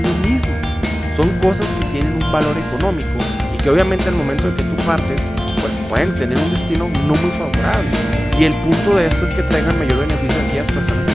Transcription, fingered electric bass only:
0, 0, Header, 1, 2, 480
1, 0, Start_track
1, 0, Key_signature, -2, "major"
1, 0, Tempo, 394218
1, 1494, Time_signature, 4, 2, 24, 8
1, 13557, End_track
2, 0, Start_track
2, 0, Title_t, "Fingered electric bass"
2, 0, Program_c, 0, 33
2, 52, Note_on_c, 0, 39, 88
2, 248, Note_off_c, 0, 39, 0
2, 290, Note_on_c, 0, 39, 73
2, 487, Note_off_c, 0, 39, 0
2, 528, Note_on_c, 0, 39, 86
2, 727, Note_off_c, 0, 39, 0
2, 771, Note_on_c, 0, 39, 91
2, 969, Note_off_c, 0, 39, 0
2, 1013, Note_on_c, 0, 39, 93
2, 1210, Note_off_c, 0, 39, 0
2, 1250, Note_on_c, 0, 39, 74
2, 1449, Note_off_c, 0, 39, 0
2, 1494, Note_on_c, 0, 34, 91
2, 1691, Note_off_c, 0, 34, 0
2, 1738, Note_on_c, 0, 34, 91
2, 1934, Note_off_c, 0, 34, 0
2, 1969, Note_on_c, 0, 34, 88
2, 2169, Note_off_c, 0, 34, 0
2, 2213, Note_on_c, 0, 34, 74
2, 2412, Note_off_c, 0, 34, 0
2, 2449, Note_on_c, 0, 34, 78
2, 2649, Note_off_c, 0, 34, 0
2, 2689, Note_on_c, 0, 34, 85
2, 2889, Note_off_c, 0, 34, 0
2, 2938, Note_on_c, 0, 34, 100
2, 3135, Note_off_c, 0, 34, 0
2, 3169, Note_on_c, 0, 34, 83
2, 3415, Note_off_c, 0, 34, 0
2, 3415, Note_on_c, 0, 36, 83
2, 3614, Note_off_c, 0, 36, 0
2, 3658, Note_on_c, 0, 36, 86
2, 3856, Note_off_c, 0, 36, 0
2, 3895, Note_on_c, 0, 36, 86
2, 4094, Note_off_c, 0, 36, 0
2, 4139, Note_on_c, 0, 36, 79
2, 4336, Note_off_c, 0, 36, 0
2, 4374, Note_on_c, 0, 36, 82
2, 4574, Note_off_c, 0, 36, 0
2, 4619, Note_on_c, 0, 36, 94
2, 4817, Note_off_c, 0, 36, 0
2, 4861, Note_on_c, 0, 36, 94
2, 5058, Note_off_c, 0, 36, 0
2, 5096, Note_on_c, 0, 36, 80
2, 5341, Note_on_c, 0, 41, 98
2, 5360, Note_off_c, 0, 36, 0
2, 5539, Note_off_c, 0, 41, 0
2, 5584, Note_on_c, 0, 41, 89
2, 5781, Note_off_c, 0, 41, 0
2, 5819, Note_on_c, 0, 41, 89
2, 6017, Note_off_c, 0, 41, 0
2, 6063, Note_on_c, 0, 41, 78
2, 6260, Note_off_c, 0, 41, 0
2, 6305, Note_on_c, 0, 41, 80
2, 6501, Note_off_c, 0, 41, 0
2, 6543, Note_on_c, 0, 41, 82
2, 6740, Note_off_c, 0, 41, 0
2, 6780, Note_on_c, 0, 41, 101
2, 6978, Note_off_c, 0, 41, 0
2, 7018, Note_on_c, 0, 41, 70
2, 7217, Note_off_c, 0, 41, 0
2, 7263, Note_on_c, 0, 41, 88
2, 7460, Note_off_c, 0, 41, 0
2, 7496, Note_on_c, 0, 41, 82
2, 7695, Note_off_c, 0, 41, 0
2, 7741, Note_on_c, 0, 41, 79
2, 7939, Note_off_c, 0, 41, 0
2, 7980, Note_on_c, 0, 41, 70
2, 8178, Note_off_c, 0, 41, 0
2, 8217, Note_on_c, 0, 41, 77
2, 8416, Note_off_c, 0, 41, 0
2, 8459, Note_on_c, 0, 41, 84
2, 8657, Note_off_c, 0, 41, 0
2, 8705, Note_on_c, 0, 41, 99
2, 8900, Note_off_c, 0, 41, 0
2, 8943, Note_on_c, 0, 41, 75
2, 9139, Note_off_c, 0, 41, 0
2, 9178, Note_on_c, 0, 34, 99
2, 9376, Note_off_c, 0, 34, 0
2, 9421, Note_on_c, 0, 34, 96
2, 9617, Note_off_c, 0, 34, 0
2, 9663, Note_on_c, 0, 34, 98
2, 9858, Note_off_c, 0, 34, 0
2, 9900, Note_on_c, 0, 34, 81
2, 10096, Note_off_c, 0, 34, 0
2, 10138, Note_on_c, 0, 34, 93
2, 10335, Note_off_c, 0, 34, 0
2, 10374, Note_on_c, 0, 34, 96
2, 10572, Note_off_c, 0, 34, 0
2, 10613, Note_on_c, 0, 34, 109
2, 10811, Note_off_c, 0, 34, 0
2, 10858, Note_on_c, 0, 34, 81
2, 11053, Note_off_c, 0, 34, 0
2, 11097, Note_on_c, 0, 36, 101
2, 11292, Note_off_c, 0, 36, 0
2, 11339, Note_on_c, 0, 36, 99
2, 11533, Note_off_c, 0, 36, 0
2, 11579, Note_on_c, 0, 36, 94
2, 11772, Note_off_c, 0, 36, 0
2, 11818, Note_on_c, 0, 36, 83
2, 12012, Note_off_c, 0, 36, 0
2, 12055, Note_on_c, 0, 36, 98
2, 12249, Note_off_c, 0, 36, 0
2, 12293, Note_on_c, 0, 36, 88
2, 12488, Note_off_c, 0, 36, 0
2, 12541, Note_on_c, 0, 36, 103
2, 12732, Note_off_c, 0, 36, 0
2, 12775, Note_on_c, 0, 31, 86
2, 12969, Note_off_c, 0, 31, 0
2, 13010, Note_on_c, 0, 29, 113
2, 13205, Note_off_c, 0, 29, 0
2, 13254, Note_on_c, 0, 29, 94
2, 13447, Note_off_c, 0, 29, 0
2, 13489, Note_on_c, 0, 29, 97
2, 13557, Note_off_c, 0, 29, 0
2, 13557, End_track
0, 0, End_of_file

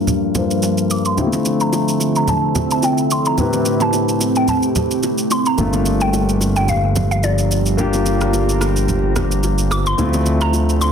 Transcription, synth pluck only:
0, 0, Header, 1, 2, 480
1, 0, Start_track
1, 0, Tempo, 550459
1, 1028, Time_signature, 4, 2, 24, 8
1, 9521, End_track
2, 0, Start_track
2, 0, Title_t, "Synth pluck"
2, 0, Program_c, 0, 84
2, 793, Note_on_c, 0, 86, 101
2, 851, Note_off_c, 0, 86, 0
2, 923, Note_on_c, 0, 84, 100
2, 1405, Note_on_c, 0, 82, 104
2, 1416, Note_off_c, 0, 84, 0
2, 1849, Note_off_c, 0, 82, 0
2, 1887, Note_on_c, 0, 82, 90
2, 1984, Note_off_c, 0, 82, 0
2, 1996, Note_on_c, 0, 81, 98
2, 2338, Note_off_c, 0, 81, 0
2, 2371, Note_on_c, 0, 81, 92
2, 2476, Note_off_c, 0, 81, 0
2, 2477, Note_on_c, 0, 79, 91
2, 2719, Note_off_c, 0, 79, 0
2, 2719, Note_on_c, 0, 84, 95
2, 2776, Note_off_c, 0, 84, 0
2, 2849, Note_on_c, 0, 82, 95
2, 3328, Note_on_c, 0, 81, 98
2, 3338, Note_off_c, 0, 82, 0
2, 3808, Note_on_c, 0, 79, 80
2, 3818, Note_off_c, 0, 81, 0
2, 3914, Note_on_c, 0, 81, 99
2, 3915, Note_off_c, 0, 79, 0
2, 4596, Note_off_c, 0, 81, 0
2, 4636, Note_on_c, 0, 84, 93
2, 4766, Note_on_c, 0, 82, 90
2, 4767, Note_off_c, 0, 84, 0
2, 5210, Note_off_c, 0, 82, 0
2, 5245, Note_on_c, 0, 79, 87
2, 5713, Note_off_c, 0, 79, 0
2, 5723, Note_on_c, 0, 79, 82
2, 5832, Note_on_c, 0, 77, 89
2, 5833, Note_off_c, 0, 79, 0
2, 6192, Note_off_c, 0, 77, 0
2, 6202, Note_on_c, 0, 77, 77
2, 6250, Note_off_c, 0, 77, 0
2, 6311, Note_on_c, 0, 74, 69
2, 6655, Note_off_c, 0, 74, 0
2, 8472, Note_on_c, 0, 86, 97
2, 8530, Note_off_c, 0, 86, 0
2, 8605, Note_on_c, 0, 84, 96
2, 9082, Note_on_c, 0, 82, 103
2, 9097, Note_off_c, 0, 84, 0
2, 9430, Note_on_c, 0, 84, 98
2, 9439, Note_off_c, 0, 82, 0
2, 9489, Note_off_c, 0, 84, 0
2, 9521, End_track
0, 0, End_of_file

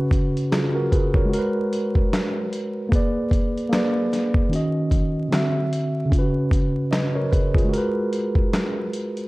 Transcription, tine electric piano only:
0, 0, Header, 1, 2, 480
1, 0, Start_track
1, 0, Tempo, 800000
1, 1752, Time_signature, 4, 2, 24, 8
1, 5566, End_track
2, 0, Start_track
2, 0, Title_t, "Tine electric piano"
2, 0, Program_c, 0, 4
2, 0, Control_c, 0, 64, 127
2, 0, Note_on_c, 0, 49, 72
2, 0, Note_on_c, 0, 61, 64
2, 0, Note_on_c, 0, 66, 67
2, 0, Note_on_c, 0, 71, 77
2, 307, Note_off_c, 0, 66, 0
2, 309, Note_on_c, 0, 68, 61
2, 313, Note_on_c, 0, 65, 55
2, 321, Note_off_c, 0, 71, 0
2, 443, Note_off_c, 0, 68, 0
2, 445, Note_off_c, 0, 65, 0
2, 448, Note_on_c, 0, 70, 78
2, 453, Note_on_c, 0, 66, 66
2, 545, Note_off_c, 0, 70, 0
2, 548, Note_off_c, 0, 66, 0
2, 550, Note_on_c, 0, 71, 70
2, 556, Note_on_c, 0, 68, 58
2, 684, Note_off_c, 0, 71, 0
2, 687, Note_off_c, 0, 68, 0
2, 691, Note_on_c, 0, 73, 68
2, 697, Note_on_c, 0, 70, 52
2, 751, Note_on_c, 0, 56, 76
2, 752, Note_off_c, 0, 49, 0
2, 764, Note_off_c, 0, 61, 0
2, 776, Note_on_c, 0, 66, 70
2, 796, Note_off_c, 0, 70, 0
2, 801, Control_c, 0, 64, 0
2, 803, Note_on_c, 0, 70, 69
2, 830, Note_on_c, 0, 71, 86
2, 911, Control_c, 0, 64, 127
2, 919, Note_off_c, 0, 73, 0
2, 1712, Note_off_c, 0, 56, 0
2, 1725, Note_off_c, 0, 66, 0
2, 1734, Note_on_c, 0, 58, 76
2, 1739, Note_off_c, 0, 70, 0
2, 1749, Note_on_c, 0, 68, 67
2, 1751, Note_off_c, 0, 71, 0
2, 1758, Note_on_c, 0, 71, 65
2, 1760, Control_c, 0, 64, 0
2, 1773, Note_on_c, 0, 74, 76
2, 1864, Control_c, 0, 64, 127
2, 2206, Note_off_c, 0, 58, 0
2, 2213, Note_on_c, 0, 58, 83
2, 2219, Note_off_c, 0, 68, 0
2, 2226, Note_on_c, 0, 68, 63
2, 2233, Note_off_c, 0, 71, 0
2, 2239, Control_c, 0, 64, 0
2, 2240, Note_on_c, 0, 71, 66
2, 2243, Note_off_c, 0, 74, 0
2, 2253, Note_on_c, 0, 74, 79
2, 2330, Control_c, 0, 64, 127
2, 2694, Note_on_c, 0, 51, 76
2, 2703, Note_off_c, 0, 58, 0
2, 2707, Note_on_c, 0, 61, 65
2, 2709, Note_off_c, 0, 68, 0
2, 2716, Note_off_c, 0, 71, 0
2, 2720, Control_c, 0, 64, 0
2, 2720, Note_on_c, 0, 66, 67
2, 2723, Note_off_c, 0, 74, 0
2, 2734, Note_on_c, 0, 75, 82
2, 2838, Control_c, 0, 64, 127
2, 3170, Note_on_c, 0, 50, 63
2, 3183, Note_off_c, 0, 51, 0
2, 3184, Note_on_c, 0, 60, 65
2, 3189, Note_off_c, 0, 66, 0
2, 3190, Note_off_c, 0, 61, 0
2, 3197, Note_on_c, 0, 66, 60
2, 3198, Control_c, 0, 64, 0
2, 3203, Note_off_c, 0, 75, 0
2, 3212, Note_on_c, 0, 76, 82
2, 3304, Control_c, 0, 64, 127
2, 3631, Note_on_c, 0, 49, 73
2, 3659, Note_on_c, 0, 61, 62
2, 3661, Note_off_c, 0, 50, 0
2, 3668, Note_off_c, 0, 60, 0
2, 3674, Note_off_c, 0, 66, 0
2, 3680, Control_c, 0, 64, 0
2, 3682, Note_off_c, 0, 76, 0
2, 3685, Note_on_c, 0, 65, 53
2, 3712, Note_on_c, 0, 71, 76
2, 3724, Note_off_c, 0, 65, 0
2, 3724, Note_on_c, 0, 66, 66
2, 3793, Control_c, 0, 64, 127
2, 4144, Note_off_c, 0, 71, 0
2, 4147, Note_on_c, 0, 75, 66
2, 4152, Note_on_c, 0, 71, 55
2, 4169, Note_off_c, 0, 66, 0
2, 4282, Note_off_c, 0, 75, 0
2, 4284, Note_off_c, 0, 71, 0
2, 4292, Note_on_c, 0, 73, 81
2, 4295, Note_on_c, 0, 70, 70
2, 4387, Note_off_c, 0, 73, 0
2, 4389, Note_off_c, 0, 70, 0
2, 4389, Note_on_c, 0, 71, 66
2, 4391, Note_on_c, 0, 68, 55
2, 4522, Note_off_c, 0, 68, 0
2, 4523, Note_off_c, 0, 71, 0
2, 4529, Note_on_c, 0, 68, 63
2, 4530, Note_on_c, 0, 65, 51
2, 4586, Note_on_c, 0, 56, 71
2, 4592, Note_off_c, 0, 49, 0
2, 4606, Note_off_c, 0, 61, 0
2, 4613, Note_on_c, 0, 66, 69
2, 4638, Note_on_c, 0, 70, 74
2, 4640, Control_c, 0, 64, 0
2, 4666, Note_on_c, 0, 71, 92
2, 4758, Note_off_c, 0, 68, 0
2, 4759, Note_off_c, 0, 65, 0
2, 4759, Control_c, 0, 64, 127
2, 5549, Note_off_c, 0, 56, 0
2, 5563, Note_off_c, 0, 66, 0
2, 5566, Note_off_c, 0, 70, 0
2, 5566, Note_off_c, 0, 71, 0
2, 5566, End_track
0, 0, End_of_file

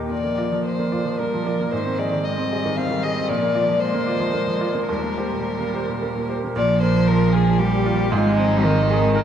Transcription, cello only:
0, 0, Header, 1, 2, 480
1, 0, Start_track
1, 0, Tempo, 538600
1, 102, Time_signature, 3, 2, 24, 8
1, 1060, Tempo, 523104
1, 3940, Tempo, 556586
1, 5860, Tempo, 519931
1, 8342, End_track
2, 0, Start_track
2, 0, Title_t, "Cello"
2, 0, Program_c, 0, 42
2, 101, Note_on_c, 0, 53, 33
2, 1061, Note_on_c, 0, 55, 35
2, 1075, Note_off_c, 0, 53, 0
2, 1300, Note_on_c, 0, 53, 37
2, 1314, Note_off_c, 0, 55, 0
2, 1524, Note_off_c, 0, 53, 0
2, 1530, Note_on_c, 0, 51, 37
2, 2011, Note_off_c, 0, 51, 0
2, 2021, Note_on_c, 0, 56, 43
2, 2262, Note_off_c, 0, 56, 0
2, 2270, Note_on_c, 0, 55, 45
2, 2981, Note_on_c, 0, 53, 50
2, 2995, Note_off_c, 0, 55, 0
2, 3197, Note_off_c, 0, 53, 0
2, 3203, Note_on_c, 0, 53, 54
2, 3441, Note_off_c, 0, 53, 0
2, 3448, Note_on_c, 0, 56, 50
2, 4422, Note_on_c, 0, 55, 42
2, 4435, Note_off_c, 0, 56, 0
2, 5690, Note_off_c, 0, 55, 0
2, 5863, Note_on_c, 0, 53, 85
2, 6816, Note_on_c, 0, 55, 78
2, 6830, Note_off_c, 0, 53, 0
2, 7305, Note_off_c, 0, 55, 0
2, 7311, Note_on_c, 0, 56, 105
2, 7790, Note_on_c, 0, 51, 92
2, 7804, Note_off_c, 0, 56, 0
2, 8342, Note_off_c, 0, 51, 0
2, 8342, End_track
0, 0, End_of_file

